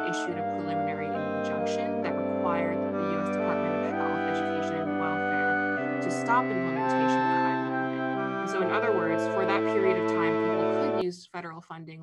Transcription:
Already playing: A3 D#4 F#5
0.27 G2 A#3 D4 F5
1.14 A#3 C4 D#5
1.58 A#3
2.02 A3 C4 D5
2.91 G3 B3 D5
3.40 A3
3.91 B3 E4 G5
4.85 B3 D4 F#5
5.31 D4
5.77 C3 E5
6.77 C4 A5
7.25 E4
7.64 A5
7.70 C4 G5
8.15 G3
8.61 A2 A3 E4 C5
9.08 A3
9.56 E5
10.52 F#4 D5

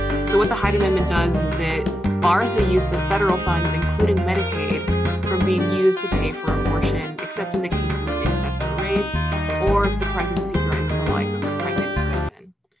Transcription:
Already playing: G1 G4
0.09 D3 D4 D5, high bongo, high conga, high timbale, maracas
0.27 G4, high bongo, high conga, high timbale, maracas
0.44 G3 G4 B4, high bongo, high conga, low timbale, maracas
0.62 D2 D4, high bongo, high conga, maracas
0.80 D3 D4 D5, high bongo, high conga, high timbale, maracas
0.98 D2, high bongo, high conga, high timbale, maracas
1.16 C2 G3 D4 G4 B4, high bongo, low bongo, high conga, maracas
1.26 F4
1.34 D#3 D#4 D#5, high conga, low timbale, maracas
1.51 high bongo, high conga, high timbale, maracas
1.69 G3 G4 A#4, high conga, high timbale, maracas
1.86 high bongo, high conga, low timbale, maracas
2.04 G2 G3 G4 A#4, high conga, high timbale, maracas
2.22 G4, high bongo, high conga, low conga, high timbale, maracas
2.40 G3 F4 G4 A#4, high conga, high timbale, maracas
2.58 C2, high bongo, low bongo, high conga, high timbale, low timbale, maracas
2.76 D#3 D#4 D#5, high conga, maracas
2.93 D#3 D#4 D#5, high bongo, high conga, high timbale, maracas
3.11 D#4, high bongo, high conga, high timbale, maracas
3.28 G#3 G#4 C5, high bongo, high conga, low timbale, maracas
3.47 D#2, high bongo, high conga, maracas
3.64 D#3 D#4 D#5, high bongo, high conga, high timbale, maracas
3.82 D#2, high bongo, high conga, high timbale, maracas
3.99 F2 G#3 G#4 C5, high bongo, low bongo, high conga, low timbale, maracas
4.17 F3 F4 F5, high conga, high timbale, maracas
4.35 A#4, high bongo, high conga, high timbale, maracas
4.52 G#3 G#4 C5, high conga, high timbale, maracas
4.70 A#4, high bongo, high conga, low timbale, maracas
4.87 F2 G#3 G#4 C5, high conga, high timbale, maracas
5.05 F4, high bongo, high conga, low conga, high timbale, maracas
5.23 G#3 G#4 C5, high conga, low conga, high timbale, maracas
5.41 G2, high bongo, low bongo, high conga, high timbale, low timbale, maracas
5.58 D3 D4 G4 D5, high conga, maracas
5.96 F4
6.12 G1 B3 D4 G4, high bongo, high conga, high timbale, maracas
6.31 G4
6.47 G1 B3 D4 G4, high bongo, high conga, high timbale, maracas
6.65 G1 B3 D4 G4, high bongo, high conga, high timbale, maracas
6.82 G1 B3 D4 G4, high bongo, high conga, high timbale, maracas
7.01 F4
7.18 D#4, high bongo, high conga, high timbale, maracas
7.36 F3 F4 F5, high conga, high timbale, maracas
7.54 high bongo, high conga, low timbale, maracas
7.71 D2 G3 G#4 G5, high conga, high timbale, maracas
7.89 high bongo, high conga, low conga, high timbale, maracas
8.07 D3 D4 F4 D5, high conga, high timbale, maracas
8.25 C2 F3 F4 F5, high bongo, low bongo, high conga, high timbale, low timbale, maracas
8.43 high conga, maracas
8.59 D#3 D#4 D#5, high bongo, high conga, high timbale, maracas
8.77 G3 D#4 G4 G5, high bongo, high conga, high timbale, maracas
8.96 D#4 D#5 D#6, high bongo, high conga, low timbale, maracas
9.13 D#2 F4, high bongo, high conga, maracas
9.31 G3 D#4 G4 G5, high bongo, high conga, high timbale, maracas
9.48 D#3 D#4 D#5, high bongo, high conga, high timbale, maracas
9.66 G#1, high bongo, low bongo, high conga, low timbale, maracas
9.83 G#3 G#4 G#5, high conga, high timbale, maracas
10.00 G4, high bongo, high conga, high timbale, maracas
10.19 G3 G4 G5, high conga, high timbale, maracas
10.36 high bongo, high conga, low timbale, maracas
10.54 D#2 G#3 G#4 C5 G#5, high conga, high timbale, maracas
10.72 high bongo, high conga, low conga, high timbale, maracas
10.89 D#3 D#4 G#4 D#5, high conga, low conga, high timbale, maracas
11.06 G2 A#3 G#4 G5, high bongo, low bongo, high conga, high timbale, low timbale, maracas
11.26 high conga, maracas
11.42 D3 D4 G4 D5, high bongo, high conga, high timbale, maracas
11.59 F3 F4 G4 F5, high bongo, high conga, high timbale, maracas
11.76 D4 D5 D6, high bongo, high conga, low timbale, maracas
11.96 D2 F4, high bongo, high conga, maracas
12.09 F3 C#4 F4 F5, high conga, high timbale
12.14 D4, high bongo, maracas

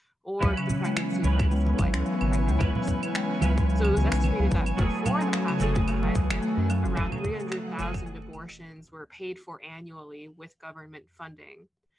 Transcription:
0.40 C#2 E3 F#3 B3 C#4 E4 B4 C#5 G#5, kick, shaker
0.57 C#3, claves
0.69 muted conga, low conga, shaker
0.85 G#3, shaker
0.97 finger snap, claves, shaker
1.12 F#3
1.22 C#2 E3 C#4 B4, muted conga, high conga, shaker
1.39 kick, claves, shaker
1.51 G#3, shaker
1.67 muted conga
1.78 G#1 F#3, kick, high conga, claves, shaker
1.94 C#2 C#4, finger snap, shaker
2.05 F#3, shaker
2.21 G#1 C#3, claves
2.33 shaker
2.48 C#2 G#3, shaker
2.59 C#2 E3 C#4 B4, kick, claves, shaker
2.75 F#3, low conga
2.87 kick, muted conga, low conga, shaker
3.03 claves, shaker
3.15 G#3, finger snap, shaker
3.41 C#2 E3 F#3 C#4 B4, muted conga, high conga, claves, shaker
3.57 C#4, kick, shaker
3.70 F#3, shaker
3.84 C#3, muted conga, claves
3.97 C#2, muted conga, shaker
4.12 B1 G#3, finger snap, shaker
4.24 high conga, claves, shaker
4.39 C#2 F#3
4.51 G#1, kick, shaker
4.66 claves, shaker
4.77 F#1 F#3 A3 F#4, kick, shaker
4.81 G#4
5.05 F#3, muted conga, low conga, claves, shaker
5.21 C#4, shaker
5.33 F#3, finger snap, shaker
5.48 C#3, claves
5.59 F#1 F#3 A3 G#4, muted conga, high conga, shaker
5.75 A3, kick, shaker
5.88 claves, shaker
6.03 F#3, muted conga
6.15 C#2, kick, high conga, shaker
6.30 F#1, finger snap, claves, shaker
6.42 A3, shaker
6.58 F#2
6.70 F#3, claves, shaker
6.85 F#1 C#4, shaker
6.96 F#1 F#3 A3 G#4 F#5, kick, shaker
7.12 C#3, low conga, claves
7.24 kick, muted conga, low conga, shaker
7.40 A3, shaker
7.52 finger snap, claves, shaker
7.67 F#3
7.77 F#1 F#3 A3 G#4, muted conga, high conga, shaker
7.94 kick, claves, shaker
8.06 A3, shaker
8.22 muted conga
8.33 F#1 E4, muted conga, claves, shaker
8.48 E1 E3, finger snap, shaker
8.60 C#4, high conga, shaker
8.76 F#1 F#4, claves
8.88 C#2 C#4, kick, shaker
9.03 B3, shaker

